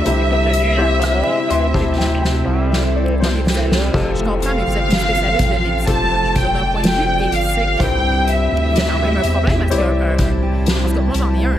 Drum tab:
CC |----------------|x---------------|----------------|
HH |x-x-x-x---------|--x-xxx-x-x-x-x-|x-x-x-x-x-x-x-x-|
SD |----r---oo-o-ooo|----o-------o---|----o-------o---|
BD |-------o--------|o-----o-o-o-----|o------o--o-----|